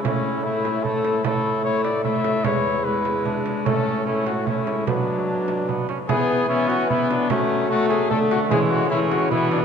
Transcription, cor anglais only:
X:1
M:3/4
L:1/8
Q:1/4=149
K:Emix
V:1 name="Cor anglais"
E2 E2 E2 | E2 E2 E2 | E2 E2 D2 | C2 C2 C2 |
B,2 D2 B, C | B,2 C2 B,2 | A,2 A,4 | G,2 C2 B,2 |]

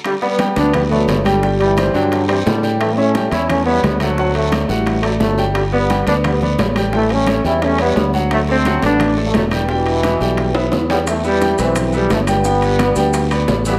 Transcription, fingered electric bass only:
X:1
M:4/4
L:1/8
Q:1/4=174
K:G
V:1 name="Fingered electric bass" clef=bass
z3 D,,3 G,,,2- | G,,,3 G,,3 A,,2- | A,,3 E,,3 D,,2- | D,,3 A,,,3 G,,,2- |
G,,,3 D,,3 A,,,2- | A,,,3 E,,3 D,,2- | D,,3 A,,,3 E,,,2- | E,,,3 B,,,3 E,,2- |
E,,3 B,,,3 G,,,2- | G,,,3 D,,3 A,,,2 |]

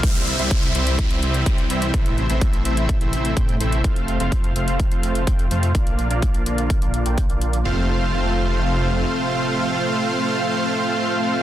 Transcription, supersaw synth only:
X:1
M:4/4
L:1/16
Q:1/4=126
K:F
V:1 name="Supersaw synth"
[G,CEce]3 [G,CEce]3 [G,CEce]3 [G,CEce]3 [G,CEcg]2 [G,CEce]2 | [A,CEce]3 [A,CEce]3 [A,CEce]3 [A,CEce]3 [A,CEcg]2 [A,CEce]2 | [A,CFcf]3 [A,CFcf]3 [A,CFcf]3 [A,CFcf]3 [A,CFcg]2 [A,CFcf]2 | [B,DFdf]3 [B,DFdf]3 [B,DFdf]3 [B,DFdf]2 [B,DFdg]2 [B,DFdf]2 z |
[A,CFcf]16- | [A,CFcf]16 |]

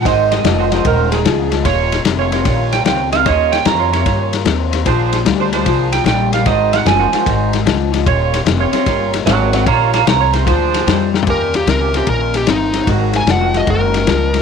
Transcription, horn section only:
X:1
M:4/4
L:1/16
Q:"Swing" 1/4=150
K:Ebmix
V:1 name="Horn section"
[_GBc]3 z2 [GBc] [GBc]4- [GBc] z4 z | [FGd]3 z2 [FGd] [FGd]4- [FGd] z4 z | [FGd]3 z2 [FGd] [FGd]4- [FGd] z4 z | [=DAc]3 z2 [DAc] [DAc]4- [DAc] z4 z |
[_GBc]3 z2 [GBc] [GBc]4- [GBc] z4 z | [FGd]3 z2 [FGd] [FGd]4- [FGd] z4 z | [FGd]3 z2 [FGd] [FGc]2 [=DAc]6 z2 | [DFG]3 z2 [DFG] [DFB]4- [DFB] z4 z |
[B,C_G]3 z2 [B,CG] [B,CG]4- [B,CG] z4 z |]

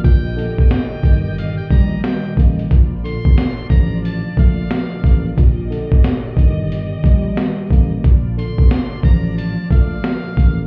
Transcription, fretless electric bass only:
X:1
M:4/4
L:1/16
Q:"Swing 16ths" 1/4=90
K:Bb
V:1 name="Fretless electric bass" clef=bass
B,,,3 G,,, z2 G,,,4 B,,,2 z2 A,,,2 | B,,,3 A,,, z2 A,,,4 B,,,2 z2 A,,,2 | B,,,3 G,,, z2 G,,,4 B,,,2 z2 A,,,2 | B,,,3 A,,, z2 A,,,4 B,,,2 z2 A,,,2 |]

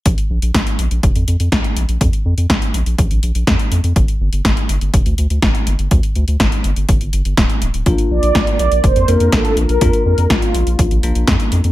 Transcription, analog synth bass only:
X:1
M:4/4
L:1/16
Q:1/4=123
K:Bb
V:1 name="Analog synth bass" clef=bass
B,,, z B,,, B,,, B,,, z B,,, B,,, F,,, F,, F,, F,, B,,, z B,,, B,,, | F,, z F,, F,, B,,, z B,,, B,,, B,,, B,,, B,,, B,,, F,, z F,, F,, | G,,, z G,,, G,,, G,,, z G,,, G,,, F,,, D,, D,, D,, G,,, z G,,, G,,, | D,, z D,, D,, G,,, z G,,, G,,, G,,, G,,, G,,, G,,, D,,, z D,,, D,,, |
B,,, z B,,, B,,, B,,, z B,,, B,,, F,,, F,, F,, F,, B,,, z B,,, B,,, | F,, z F,, F,, B,,, z B,,, B,,, B,,, B,,, B,,, B,,, F,, z F,, F,, |]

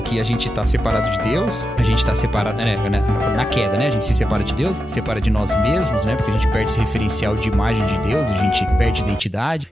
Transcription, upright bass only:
X:1
M:4/4
L:1/16
Q:1/4=104
K:D
V:1 name="Upright bass" clef=bass
F,,,4 F,,,2 F,,2 B,,,4 B,,, B,,,3 | A,,,4 A,,,2 E,,2 E,,4 A,,, C,,3 | D,,4 D,,2 D,,2 C,,4 C,, C,,3 | D,,4 D,,2 C,,2 ^D,,4 D,, D,,3 |]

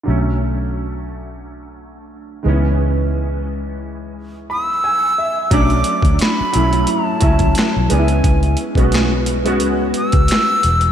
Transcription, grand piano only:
X:1
M:4/4
L:1/16
Q:"Swing 16ths" 1/4=88
K:Bdor
V:1 name="Grand piano"
z16 | z8 z2 b2 g2 e2 | z16 | z16 |]
V:2 name="Grand piano"
[D,F,A,C]12- [D,F,A,C]2 [^D,E,G,B,C]2- | [^D,E,G,B,C]12- [D,E,G,B,C]2 z2 | [F,A,CD]4- [F,A,CD] z [F,A,CE] [F,A,CE]2 z [F,A,CE]4 [G,B,CDE]2- | [G,B,CDE]2 z [G,B,CF]3 z [G,B,CF]6 z3 |]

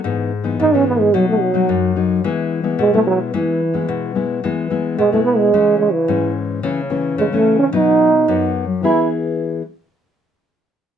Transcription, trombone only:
X:1
M:4/4
L:1/16
Q:1/4=109
K:E
V:1 name="Trombone" clef=bass
z4 D C B, G, F, A, F,4 z2 | z4 G, A, F,2 E,6 z2 | z4 G, A, B, G,3 G, E,3 z2 | z4 G, A,2 C D6 z2 |
E2 z12 z2 |]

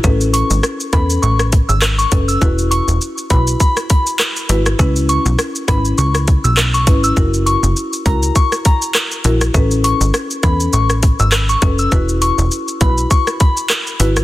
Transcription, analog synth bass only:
X:1
M:4/4
L:1/16
Q:"Swing 16ths" 1/4=101
K:Alyd
V:1 name="Analog synth bass" clef=bass
A,,,3 G,,, z2 E,,2 A,,,3 G,,,3 F,,,2 | E,,,3 E,,, z2 B,,,2 z6 G,,,2 | C,,3 B,,, z2 G,,,2 C,,3 B,,,3 G,,,2 | F,,,3 F,,, z2 C,,2 z6 ^A,,,2 |
A,,,3 G,,, z2 E,,2 A,,,3 G,,,3 F,,,2 | E,,,3 E,,, z2 B,,,2 z6 G,,,2 |]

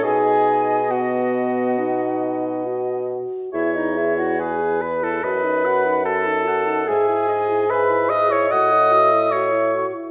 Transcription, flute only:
X:1
M:4/4
L:1/16
Q:1/4=72
K:E
V:1 name="Flute"
g4 f8- f2 z2 | e d e f g2 b a b4 a4 | g4 b2 d' c' d'4 c'3 z |]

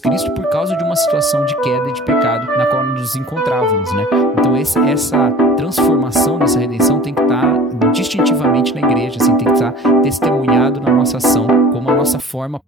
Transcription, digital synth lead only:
X:1
M:4/4
L:1/16
Q:1/4=118
K:Em
V:1 name="Digital synth lead"
e2 z d z e z e d2 d z B3 z | e2 z d3 z4 B2 A z B z | z16 | z16 |
z16 | z16 |]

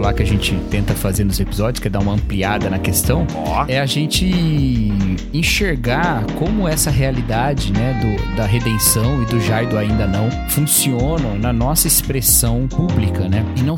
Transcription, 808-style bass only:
X:1
M:4/4
L:1/16
Q:"Swing 16ths" 1/4=70
K:Fm
V:1 name="808-style bass" clef=bass
F,,,3 F,,,3 F,,,8 C,, z | z3 F,,,3 F,,,4 F,,,4 F,,,2 | F,,,3 F,,,3 F,,,8 C,, z | z3 F,,,3 F,,,4 F,,,2 F,,4 |]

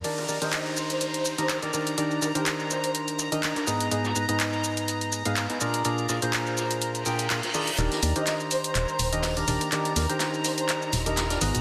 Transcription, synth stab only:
X:1
M:4/4
L:1/16
Q:"Swing 16ths" 1/4=124
K:Eb
V:1 name="Synth stab"
[E,DEGBd]2 [E,DEGBd] [E,DEGBc]8 [E,DEGBe]2 [E,DEGBd] [E,DEGBd]2 | [E,DEGBd]2 [E,DEGBd] [E,DEGBc]8 [E,DEGBe]2 [DEGBd] [A,,_CEA_ce]2 | [A,,_CEA_ce]2 [A,,CEAce] [A,,CEAce]8 [A,,CEAcf]2 [CEAce] [B,,DFABd]2 | [B,,DFABd]2 [B,,DFABd] [B,,DFABc]6- [B,,DFABc] [B,,DFABg]2 [B,,DFABf] z [E,DFABd] z |
[E,DEGBd]2 [E,DEGBd] [E,DEGBc]8 [E,DEGBe]2 [E,DEGBd] [E,DEGBd]2 | [E,DEGBd]2 [E,DEGBd] [E,DEGBc]8 [E,DEGBe]2 [DEGBd] [A,,_CEA_ce]2 |]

